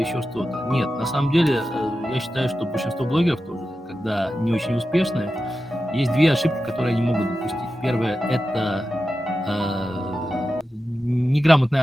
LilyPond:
\new Staff \with { instrumentName = "Grand piano" } { \time 3/4 \key b \major \tempo 4 = 170 << { fis''4. dis'''8 cis'''4 | b''4 ais''4 gis''4 | e''4 dis''4 cis''8. b'16 | ais'2 r4 |
b'8. cis''16 dis''8. cis''16 dis''8. e''16 | fis''4 dis''8 e''8 dis''8. cis''16 | cis''8. dis''16 e''8. dis''16 e''8. fis''16 | gis''4 e''8 fis''8 e''8. dis''16 |
\key fis \dorian fis''4 dis''8 e''8 fis''4 | b''4. a''8 fis''8 dis''8 | } \\ { b,,4 <fis b dis'>4 <fis b dis'>4 | b,,4 <gis cis' e'>4 <gis cis' e'>4 | ais,,4 <fis cis' fis'>4 <fis cis' fis'>4 | fis,4 <fis cis' fis'>4 <fis cis' fis'>4 |
b,,4 <fis dis' fis'>4 <fis dis' fis'>4 | b,,4 <fis cis' fis'>4 <fis cis' fis'>4 | ais,,4 <fis e' fis'>4 <fis e' fis'>4 | b,,4 <fis dis' fis'>4 <fis dis' fis'>4 |
a,,4 <fis cis' fis'>4 <fis cis' fis'>4 | a,,4 <fis b dis'>4 <fis b dis'>4 | } >> }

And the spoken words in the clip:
еще что-то. Нет, на самом деле, э, я считаю, что большинство блогеров тоже, когда не очень успешные, есть две ошибки, которые они могут допустить. Первое– это э, неграмотный